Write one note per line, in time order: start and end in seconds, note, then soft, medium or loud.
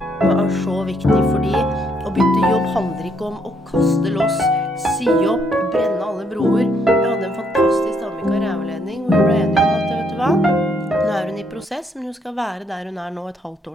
0.00 1.09 E2 soft
0.00 0.19 C#3 soft
0.00 1.10 G#3 soft
0.00 1.09 F#4 medium
0.00 0.84 B4 medium
0.00 0.20 C#5 medium
0.00 0.23 G#5 medium
0.20 1.08 C#3 soft
0.20 1.09 F#3 soft
0.20 1.10 E4 soft
0.20 1.05 G#4 soft
0.20 1.05 C#5 soft
0.20 0.83 E5 medium
1.05 3.73 D2 soft
1.05 2.14 C3 soft
1.05 3.74 A3 soft
1.05 1.51 F#5 medium
1.10 3.75 F#4 medium
1.10 2.38 A4 medium
1.10 1.52 C5 soft
1.54 2.41 C5 soft
1.54 2.22 G#5 medium
2.16 3.73 C3 soft
2.16 3.73 F#3 soft
2.16 3.74 E4 soft
2.20 2.42 B5 medium
2.42 3.71 C5 medium
2.42 3.71 F#5 medium
2.42 3.05 A5 medium
3.74 6.41 C#3 medium
3.74 6.42 E3 medium
3.74 6.41 B3 soft
3.74 6.42 C#4 soft
4.20 4.40 E5 medium
4.40 4.87 F#5 medium
4.85 4.90 G#5 medium
5.06 6.38 D#4 medium
5.06 6.38 E4 medium
5.06 5.54 B4 medium
5.51 5.74 C#5 medium
5.74 6.38 G#4 soft
5.74 6.38 B4 soft
5.74 6.27 D#5 medium
6.39 9.12 C3 soft
6.39 8.20 G3 soft
6.39 9.14 A#3 soft
6.45 7.56 E4 soft
6.87 7.56 G4 medium
6.87 8.20 A#4 medium
6.87 7.57 E5 medium
7.55 8.89 E4 medium
7.55 8.89 G4 medium
7.55 8.88 C5 medium
8.22 9.13 G3 soft
8.22 9.14 C4 soft
9.09 11.65 F2 soft
9.09 10.24 D#3 soft
9.09 9.55 D#5 medium
9.14 11.65 G#3 soft
9.14 9.57 C5 medium
9.19 11.65 G4 medium
9.57 10.44 D#5 medium
9.57 10.43 G5 loud
10.26 11.65 D#3 soft
10.26 11.65 G3 soft
10.26 11.65 F4 soft
10.44 10.89 F5 medium
10.49 10.91 C5 medium
10.91 11.57 C5 medium
10.91 11.55 D#5 medium